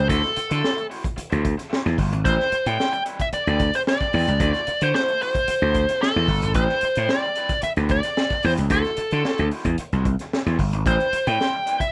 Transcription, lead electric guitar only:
0.09 0.86 A4 medium
2.25 2.67 C5 loud
2.67 2.92 G5 loud
2.93 3.00 G5 loud
3.21 3.26 E5 medium
3.34 3.75 D5 medium
3.75 3.80 C5 medium
3.88 4.40 D5 medium
4.41 4.83 D5 loud
4.83 4.94 C5 medium
4.95 5.21 C5 medium
5.23 6.02 C5 loud
6.02 6.52 A4 medium
6.55 7.11 C5 loud
7.10 7.60 D5 medium
7.63 7.71 E5 loud
7.91 8.46 D5 loud
8.45 8.52 C5 medium
8.72 9.48 A4 medium
10.87 11.28 C5 loud
11.27 11.77 G5 loud
11.81 11.92 E5 medium

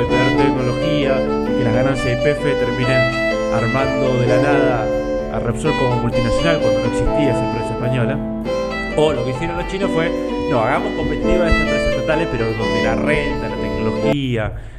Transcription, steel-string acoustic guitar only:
0.07 0.54 D2 medium
0.07 0.55 A2 medium
0.07 0.53 D3 medium
0.07 0.54 A3 medium
0.07 0.54 D4 medium
0.07 0.55 F#4 medium
0.53 0.99 D3 soft
0.53 1.01 A3 medium
0.53 1.00 D4 medium
0.53 1.01 F#4 medium
1.00 1.47 D3 soft
1.00 1.48 A3 medium
1.00 1.47 D4 medium
1.00 1.48 F#4 soft
1.47 1.91 G3 medium
1.47 1.92 B3 medium
1.47 1.93 D4 medium
1.47 1.94 G4 medium
1.92 2.36 G3 soft
1.92 2.37 B3 soft
1.92 2.38 D4 medium
1.92 2.39 G4 soft
2.37 2.64 G3 soft
2.37 2.64 B3 medium
2.37 2.66 D4 medium
2.37 2.66 G4 medium
2.65 2.86 G3 soft
2.65 2.86 B3 medium
2.65 2.87 D4 soft
2.65 2.87 G4 medium
2.86 3.33 A2 medium
2.86 3.31 A3 medium
2.86 3.32 C4 medium
2.86 3.33 E4 medium
2.86 3.34 A4 medium
3.32 3.76 A3 soft
3.32 3.78 C4 medium
3.32 3.78 E4 soft
3.32 3.79 A4 soft
3.77 4.25 A3 medium
3.77 4.26 C4 medium
3.77 4.26 E4 medium
3.77 4.26 A4 medium
4.24 4.72 D2 medium
4.24 4.72 A2 medium
4.24 4.70 D3 medium
4.24 4.71 A3 medium
4.24 4.71 D4 medium
4.24 4.72 F#4 medium
4.71 5.16 D3 medium
4.71 5.18 A3 medium
4.71 5.17 D4 medium
4.71 5.18 F#4 medium
5.18 5.63 D3 medium
5.18 5.64 A3 medium
5.18 5.63 D4 medium
5.18 5.65 F#4 medium
5.64 6.10 G3 medium
5.64 6.11 B3 medium
5.64 6.12 D4 medium
5.64 6.12 G4 medium
6.11 6.36 G3 soft
6.11 6.37 B3 medium
6.11 6.39 D4 medium
6.11 6.39 G4 medium
6.37 6.56 G3 medium
6.37 6.58 B3 medium
6.37 6.59 D4 medium
6.37 6.59 G4 medium
6.58 6.82 G3 medium
6.58 6.83 B3 medium
6.58 6.84 D4 medium
6.58 6.85 G4 medium
6.83 7.04 G3 soft
6.83 7.05 B3 medium
6.83 7.05 D4 medium
6.83 7.06 G4 medium
7.05 7.51 A2 medium
7.05 7.51 E3 medium
7.05 7.53 A3 medium
7.05 7.52 C4 medium
7.05 7.54 E4 medium
7.52 7.75 E3 soft
7.52 7.77 A3 medium
7.52 7.77 C4 soft
7.52 7.79 E4 medium
7.77 7.97 E3 medium
7.77 7.98 A3 medium
7.77 7.98 C4 medium
7.77 7.99 E4 medium
7.98 8.43 E3 medium
7.98 8.45 A3 medium
7.98 8.44 C4 medium
7.98 8.45 E4 medium
8.44 8.90 A2 medium
8.44 8.88 E3 medium
8.44 8.89 G3 medium
8.44 8.90 C4 medium
8.44 8.91 G4 medium
8.89 9.34 E3 soft
8.89 9.36 G3 soft
8.89 9.36 C4 medium
8.89 9.37 G4 medium
9.35 9.60 E3 medium
9.35 9.61 G3 medium
9.35 9.62 C4 medium
9.35 9.63 G4 medium
9.61 9.81 E3 medium
9.61 9.82 G3 medium
9.61 9.82 C4 soft
9.61 9.83 G4 medium
9.81 10.29 B3 medium
9.81 10.29 D4 medium
9.81 10.30 F#4 medium
9.81 10.32 B4 medium
10.29 10.75 B3 soft
10.29 10.76 D4 soft
10.29 10.76 F#4 medium
10.29 10.78 B4 medium
10.76 11.01 B3 medium
10.76 11.02 D4 medium
10.76 11.03 F#4 medium
10.76 11.04 B4 medium
11.02 11.23 B3 soft
11.02 11.23 D4 medium
11.02 11.24 F#4 medium
11.02 11.24 B4 medium
11.23 11.74 A3 medium
11.23 11.68 C4 medium
11.23 11.68 E4 medium
11.23 11.70 A4 medium
11.23 11.70 B4 medium
11.69 12.12 C4 soft
11.69 12.13 E4 medium
11.69 12.15 A4 medium
11.69 12.15 B4 medium
12.13 12.61 C4 medium
12.13 12.61 E4 medium
12.13 12.62 A4 medium
12.13 12.62 B4 medium
12.61 13.08 D2 medium
12.61 13.08 A2 medium
12.61 13.07 F#3 medium
12.61 13.11 A3 medium
12.61 13.09 D4 medium
12.61 13.11 A4 medium
13.09 13.53 F#3 soft
13.09 13.55 A3 medium
13.09 13.55 D4 soft
13.09 13.56 A4 medium
13.55 14.01 F#3 medium
13.55 14.00 A3 medium
13.55 14.02 D4 medium
13.55 14.02 A4 medium
14.01 14.13 A2 medium
14.01 14.13 A3 medium
14.01 14.13 C4 medium
14.01 14.13 E4 medium
14.01 14.13 A4 medium

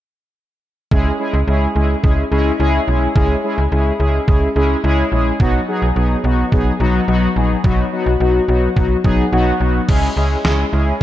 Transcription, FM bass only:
0.91 1.11 C#2 loud
1.33 1.43 C#2 medium
1.47 1.67 C#2 medium
1.76 1.95 C#2 medium
2.04 2.23 C#2 loud
2.32 2.51 C#2 loud
2.60 2.79 C#2 loud
2.88 3.07 B1 medium
3.16 3.35 C#2 loud
3.58 3.68 C#2 medium
3.72 3.91 C#2 loud
4.00 4.19 C#2 medium
4.28 4.47 C#2 medium
4.56 4.75 C#2 medium
4.84 5.04 C#2 loud
5.12 5.32 A#1 medium
5.40 5.60 B1 loud
5.82 5.92 B1 medium
5.96 6.16 B1 loud
6.24 6.44 B1 loud
6.52 6.72 B1 medium
6.80 7.00 B1 loud
7.08 7.28 B1 loud
7.36 7.56 A#1 medium
7.64 7.84 B1 loud
8.06 8.16 B1 medium
8.20 8.40 B1 loud
8.48 8.68 B1 medium
8.76 8.96 B1 loud
9.04 9.24 B1 loud
9.32 9.52 B1 loud
9.60 9.80 B1 medium
9.89 10.08 C#2 loud
10.17 10.36 C#2 medium
10.45 10.64 C#2 loud
10.73 10.92 C#2 loud

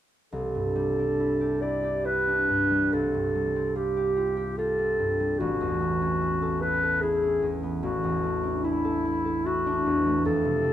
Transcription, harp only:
0.32 2.92 C2 soft
0.55 2.48 G2 soft
0.75 2.69 G3 soft
0.99 2.26 D4 soft
1.20 1.61 E4 soft
1.41 1.82 G4 soft
1.62 2.04 E4 soft
1.83 3.95 G4 soft
2.05 2.96 E4 soft
2.27 2.96 D4 soft
2.49 2.96 G2 soft
2.71 3.34 G3 soft
2.93 5.43 C2 soft
3.14 4.98 G2 soft
3.35 5.19 G3 soft
3.56 4.78 C4 soft
3.75 4.15 F4 soft
3.97 4.35 G4 soft
4.16 4.57 F4 soft
4.37 5.43 G4 soft
4.58 5.43 F4 soft
4.79 5.43 C4 soft
4.99 5.43 G2 soft
5.20 5.44 G3 soft
5.40 7.82 A1 soft
5.61 7.41 E2 soft
5.80 7.62 B3 soft
6.02 7.21 C#4 soft
6.21 6.62 E4 soft
6.42 6.81 A4 soft
6.63 7.02 E4 soft
6.83 8.83 A4 soft
7.03 8.63 E4 soft
7.22 7.86 C#4 soft
7.42 7.86 E2 soft
7.63 7.87 B3 soft
7.83 10.28 A1 soft
8.04 9.85 E2 soft
8.23 10.05 A3 soft
8.43 9.65 D4 soft
8.64 9.04 E4 soft
8.85 9.24 A4 soft
9.05 9.45 E4 soft
9.25 10.73 A4 soft
9.46 10.73 E4 soft
9.66 10.28 D4 soft
9.86 10.28 E2 soft
10.06 10.63 A3 soft
10.25 10.73 F2 soft
10.44 10.73 C3 soft
10.64 10.73 A3 soft

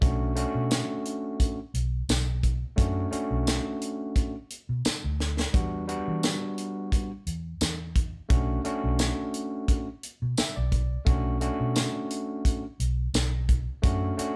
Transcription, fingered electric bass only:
0.02 0.44 B1 loud
0.55 0.82 B2 medium
1.74 2.01 B1 medium
2.09 2.63 B1 medium
2.78 3.05 F#2 loud
3.12 muted fingered electric bass stroke soft
3.30 3.58 B1 medium
4.69 4.81 B2 medium
4.85 muted fingered electric bass stroke soft
5.04 5.43 D2 medium
5.54 5.96 E2 loud
6.08 6.34 E3 medium
7.27 7.53 E2 medium
7.61 8.15 E2 medium
8.30 8.57 B1 loud
8.84 9.11 B1 medium
10.22 10.34 B2 medium
10.38 muted fingered electric bass stroke soft
10.57 10.96 B1 medium
11.07 11.48 B1 medium
11.60 11.87 B2 medium
12.80 13.07 B1 medium
13.14 13.68 B1 medium
13.84 14.11 F#2 medium
14.18 muted fingered electric bass stroke soft

